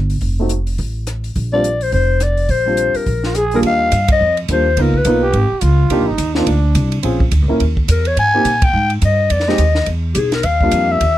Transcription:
Already playing: upright bass G1
0.10 open hi-hat
0.21 upright bass F1, kick, open hi-hat
0.39 grand piano A3 C4 D#4 F#4
0.49 closed hi-hat
0.67 open hi-hat
0.78 upright bass A1, kick, open hi-hat
1.07 cross-stick, closed hi-hat
1.24 open hi-hat
1.36 upright bass A#1, kick, open hi-hat
1.53 grand piano G3 C4 D4 F4, clarinet D5
1.64 closed hi-hat
1.81 clarinet C5, open hi-hat
1.92 upright bass F1, clarinet C5, kick, open hi-hat
2.20 clarinet D5, cross-stick, closed hi-hat
2.37 open hi-hat
2.49 upright bass A#1, clarinet C5, kick, open hi-hat
2.66 grand piano G3 C4 D4 F4
2.77 closed hi-hat
2.94 clarinet A#4, muted upright bass stroke, open hi-hat
3.06 upright bass A#1, kick, open hi-hat
3.24 trombone F4, snare
3.35 trombone G#4, clarinet G#4, cross-stick, closed hi-hat
3.51 grand piano D#2 G3 A#3 D4 F4, open hi-hat
3.56 clarinet A#4
3.63 upright bass D#2, clarinet F5, kick, ride
3.92 upright bass G2, kick, hi-hat pedal, ride
4.08 kick, ride
4.13 clarinet D#5
4.21 upright bass F2
4.37 ride
4.48 upright bass D#2, grand piano G3 A#3 D4 F4, kick, hi-hat pedal, ride
4.53 clarinet C5
4.77 upright bass C#2, grand piano A#3 B3 D#4 F4, kick, ride
4.82 clarinet A#4
4.94 kick
4.98 clarinet B4
5.05 upright bass B1, grand piano A#3 B3 D#4 F4, kick, hi-hat pedal, ride
5.23 trombone G4
5.33 upright bass G#1, kick, ride
5.52 muted upright bass stroke
5.61 upright bass C#2, trombone F4, kick, hi-hat pedal, ride
5.90 upright bass C2, grand piano A#3 D4 D#4 G4, kick, ride
6.00 upright bass A#1
6.09 upright bass G1, trombone D#4
6.18 upright bass D#2, kick, hi-hat pedal, ride
6.35 grand piano A#3 D4 D#4 F4, trombone C4, snare
6.47 upright bass D2, trombone D4, kick, ride
6.75 upright bass C2, kick, hi-hat pedal, ride
6.92 ride
7.03 upright bass A#1, grand piano C4 C#4 F4 G#4, kick, ride
7.20 kick
7.31 upright bass D2, kick, hi-hat pedal, ride
7.42 upright bass C#2
7.48 upright bass A#1, grand piano A#3 C#4 E4 A#4
7.60 upright bass D#2, kick, ride
7.77 kick
7.88 upright bass E2, clarinet A#4, kick, hi-hat pedal, ride
8.05 clarinet C#5, ride
8.17 upright bass G#2, clarinet G#5, kick, ride
8.34 grand piano A#3 C4 D#4 G4
8.45 upright bass A#2, kick, hi-hat pedal, ride
8.62 clarinet G5, kick, ride
8.73 upright bass G#2
8.90 ride
9.02 upright bass G2, clarinet D#5, kick, hi-hat pedal, ride
9.30 upright bass F2, clarinet D5, kick, ride
9.40 snare
9.48 grand piano G#3 C4 D#4 G4, clarinet D#5, snare
9.58 upright bass D#2, kick, hi-hat pedal, ride
9.75 snare
9.86 upright bass E2, kick, ride
10.14 upright bass B1, clarinet G4 G#4, kick, hi-hat pedal, ride
10.32 clarinet A#4, snare, ride
10.43 upright bass D#2, clarinet F5, kick, ride
10.61 grand piano G3 A#3 D4 F4, kick
10.71 upright bass F2, kick, hi-hat pedal, ride
10.91 clarinet E5
11.01 upright bass D#2, kick, ride

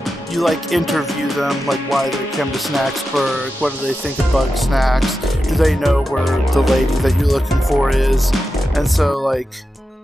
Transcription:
Already playing: string section F#2 C#3 G#3 A#3 C#4, riser
0.06 kick, snare, closed hi-hat
0.27 closed hi-hat
0.31 closed hi-hat
0.34 closed hi-hat
0.47 synth pluck C#4 C#5, kick, snare, closed hi-hat
0.68 open hi-hat
0.89 synth pluck C#4 C#5, kick, snare, closed hi-hat
1.10 snare, closed hi-hat
1.30 kick, snare, closed hi-hat
1.51 snare, closed hi-hat
1.72 synth pluck C#4 C#5, kick, snare, closed hi-hat
1.92 snare, closed hi-hat
1.96 closed hi-hat
1.99 closed hi-hat
2.13 synth pluck G#3 G#4, kick, snare, closed hi-hat
2.34 snare, open hi-hat
2.54 kick, snare, closed hi-hat
2.65 snare
2.75 synth pluck C#4 C#5, snare, closed hi-hat
2.86 snare
2.96 kick, snare, closed hi-hat
3.07 snare
3.16 snare, closed hi-hat
3.27 snare
3.79 high tom
3.89 high tom
3.99 mid tom
4.10 mid tom
4.20 wobble bass F1, string section F3 G#3 D#4, synth stab F4 C5 F5, kick, closed hi-hat, crash, impact
4.41 closed hi-hat
4.61 detuned saw bass F1, closed hi-hat
4.82 closed hi-hat
5.03 snare, closed hi-hat
5.13 closed hi-hat
5.23 wobble bass F1, closed hi-hat
5.27 closed hi-hat
5.30 kick, closed hi-hat
5.44 closed hi-hat
5.55 detuned saw bass F2, kick
5.65 open hi-hat
5.85 synth stab F4 C5 F5, kick, closed hi-hat
6.06 cross-stick, closed hi-hat
6.17 wobble bass F2
6.27 closed hi-hat
6.37 wobble bass C2
6.48 closed hi-hat
6.68 snare, closed hi-hat
6.79 wobble bass F1, closed hi-hat
6.89 closed hi-hat
6.92 closed hi-hat
6.96 detuned saw bass F2, kick, closed hi-hat
7.10 closed hi-hat
7.20 kick
7.30 kick, open hi-hat
7.51 wobble bass F1, synth stab F4 C5 F5, kick, closed hi-hat
7.72 closed hi-hat
7.92 detuned saw bass F1, closed hi-hat
8.13 closed hi-hat
8.34 snare, closed hi-hat
8.44 closed hi-hat
8.54 wobble bass F1, closed hi-hat
8.58 closed hi-hat
8.61 kick, closed hi-hat
8.75 closed hi-hat
8.86 detuned saw bass F2, kick
8.96 open hi-hat

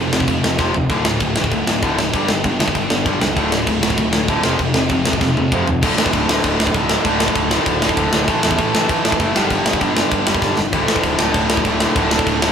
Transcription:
Already playing: picked electric bass F1, distorted electric guitar F2 C3
0.00 distorted electric guitar C3 F3 A3 C4 F4
0.13 picked electric bass F1, distorted electric guitar F2 C3, snare
0.20 kick
0.27 picked electric bass F1, distorted electric guitar F2 C3, kick, crash
0.44 picked electric bass F1, distorted electric guitar F2 C3, snare
0.58 picked electric bass F1, distorted electric guitar F2 C3 F3, kick, snare
0.74 picked electric bass F1, distorted electric guitar F2 C3, floor tom
0.89 picked electric bass D1, distorted electric guitar D2 A2 D3 A3 F#4, kick, crash
1.05 distorted electric guitar D2 A2, snare
1.20 picked electric bass D1, distorted electric guitar D2 A2, kick, crash
1.36 picked electric bass D1, distorted electric guitar D2 A2 D3 A3 F#4, snare
1.40 distorted electric guitar D2, kick
1.52 picked electric bass D1, distorted electric guitar D2 A2, kick, crash
1.66 picked electric bass D1, distorted electric guitar D2 A2, snare
1.82 picked electric bass D1, distorted electric guitar D2 A2 D3, kick, crash
1.99 distorted electric guitar D2 A2, snare
2.13 picked electric bass G1, distorted electric guitar G2 D3 G3 B3 D4 G4, kick, crash
2.28 picked electric bass G1, distorted electric guitar G2 D3, snare
2.44 picked electric bass G1, distorted electric guitar G2 D3, kick, crash
2.59 picked electric bass G1, distorted electric guitar G2 D3 G3 B3 D4 G4, snare
2.68 kick
2.75 picked electric bass G1, distorted electric guitar G2 D3, kick, crash
2.90 picked electric bass G1, distorted electric guitar G2 D3, snare
3.05 picked electric bass G1, distorted electric guitar G2 D3 G3, kick, crash
3.20 picked electric bass C#2, distorted electric guitar G2 D3, snare
3.35 picked electric bass D1, distorted electric guitar D2 A2 D3 A3 F#4, kick, crash
3.51 distorted electric guitar D2 A2, snare
3.67 picked electric bass D1, distorted electric guitar D2 A2, kick, crash
3.81 picked electric bass D1, distorted electric guitar D2 A2 D3 A3 F#4, snare
3.85 distorted electric guitar D2
3.90 kick
3.97 picked electric bass D1, distorted electric guitar D2 A2, kick, crash
4.12 picked electric bass D1, distorted electric guitar D2 A2, snare
4.28 picked electric bass D1, distorted electric guitar D2 A2 D3, kick, crash
4.42 picked electric bass F1, distorted electric guitar F2 C3 F3 A3 C4 F4, snare
4.58 picked electric bass F1, distorted electric guitar F2 C3, kick, crash
4.74 picked electric bass F1, distorted electric guitar F2 C3, snare
4.89 picked electric bass F1, distorted electric guitar F2 C3 F3 A3 C4 F4, kick, crash
5.05 picked electric bass F1, distorted electric guitar F2 C3, snare
5.13 kick
5.21 picked electric bass F1, distorted electric guitar F2 C3, kick, snare
5.37 picked electric bass F1, distorted electric guitar F2 C3, high tom
5.52 picked electric bass F1, distorted electric guitar F2 C3 F3, kick, mid tom
5.67 picked electric bass F1, distorted electric guitar F2 C3, floor tom
5.81 picked electric bass D1, distorted electric guitar D2 A2 D3 A3 F#4, kick, crash
5.98 picked electric bass A1, snare
6.06 kick
6.13 picked electric bass D1, kick, crash
6.28 picked electric bass D1, distorted electric guitar D2 A2 D3, snare
6.44 picked electric bass D1, kick, crash
6.59 picked electric bass D1, snare
6.67 kick
6.74 picked electric bass D1, distorted electric guitar D2 A2 D3, kick, crash
6.89 snare
7.04 picked electric bass D1, distorted electric guitar D2 A2 D3 A3 F#4, kick, crash
7.20 snare
7.28 kick
7.35 picked electric bass D1, kick, crash
7.51 distorted electric guitar D2 A2 D3, snare
7.66 picked electric bass D1, kick, crash
7.81 picked electric bass D1, snare
7.89 kick
7.97 picked electric bass D1, distorted electric guitar D2 A2 D3, kick, crash
8.13 picked electric bass D1, snare
8.27 picked electric bass A1, distorted electric guitar A2 E3 A3 C#4 E4 A4, kick, crash
8.43 picked electric bass E2, snare
8.51 kick
8.59 picked electric bass A1, kick, crash
8.73 picked electric bass A1, distorted electric guitar A2 E3 A3, snare
8.89 picked electric bass A1, kick, crash
9.05 picked electric bass A1, snare
9.12 kick
9.19 picked electric bass F#1, distorted electric guitar A2 E3 A3, kick, crash
9.34 picked electric bass G1, distorted electric guitar G2 D3 G3 B3 D4 G4, snare
9.50 picked electric bass G1, kick, crash
9.66 snare
9.73 kick
9.80 picked electric bass G1, distorted electric guitar G2 D3 G3, kick, crash
9.97 snare
10.12 picked electric bass G1, kick, crash
10.27 picked electric bass G1, distorted electric guitar G2 D3 G3, snare
10.34 kick
10.42 picked electric bass G1, kick, snare
10.57 picked electric bass G1, snare
10.72 picked electric bass D1, distorted electric guitar D2 A2 D3 A3 F#4, kick, crash
10.88 picked electric bass A1, snare
10.96 kick
11.03 picked electric bass D1, kick, crash
11.19 picked electric bass D1, distorted electric guitar D2 A2 D3, snare
11.34 picked electric bass D1, kick, crash
11.50 picked electric bass D1, snare
11.57 kick
11.65 picked electric bass D1, distorted electric guitar D2 A2 D3, kick, crash
11.80 snare
11.96 picked electric bass D1, distorted electric guitar D2 A2 D3 A3 F#4, kick, crash
12.11 snare
12.19 kick
12.26 picked electric bass D1, kick, crash
12.42 distorted electric guitar D2 A2 D3, snare

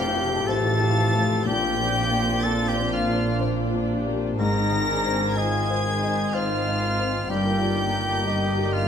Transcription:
Already playing: double bass section F1, cello section F2, grand piano F2 C3 A3 G4 C5, french horn section A3 G4, oboe G4, violin section A4 F5, flute G5
0.00 viola section C4, violin section G6
0.15 grand piano G4
0.47 double bass section A1, cello section A2, viola section C4, violin section F4 F5 A6, oboe A4, grand piano C5, flute A5
0.81 grand piano G4
1.15 grand piano A3
1.46 double bass section A#1, grand piano A#2, cello section A#2, viola section A#3 D4, french horn section C4 D4, oboe G4, violin section D5 G6, flute G5
1.80 grand piano F3
2.11 grand piano A#3
2.43 viola section C4, grand piano D4, oboe A4, violin section D5 A6, flute A5
2.68 oboe G4, flute G5, violin section G6
2.77 grand piano C5
2.93 oboe F4, flute F5, violin section F6
3.10 grand piano D4
3.41 viola section D4 F4, grand piano C5
3.75 grand piano D4
3.93 viola section G4
4.07 grand piano A#3
4.38 double bass section G#1, grand piano G#2, cello section G#2, french horn section D#3, viola section D#4 G#4, violin section G#4 C5, oboe A#4, flute A#5
4.42 violin section A#6
4.72 grand piano D#3
4.90 viola section D4
5.05 grand piano C4
5.36 viola section C4 F4, grand piano D#4, oboe G#4, flute G#5, violin section G#6
5.70 grand piano C5
5.85 viola section D#4
6.03 grand piano D#4
6.33 viola section D#4, oboe F4, grand piano C5, violin section C5 F6, flute F5
6.68 grand piano D#4
6.83 viola section F4
7.00 grand piano C4
7.29 double bass section G1, cello section G2, grand piano G2, french horn section G3, viola section A#3, oboe G4, violin section A#4 D5 G6, flute G5
7.63 grand piano G3
7.79 viola section A#3
7.94 grand piano A#3
8.25 viola section G3 D#4, grand piano D#4, violin section D#5
8.58 grand piano G4
8.73 viola section A#3, oboe F4, flute F5, violin section F6

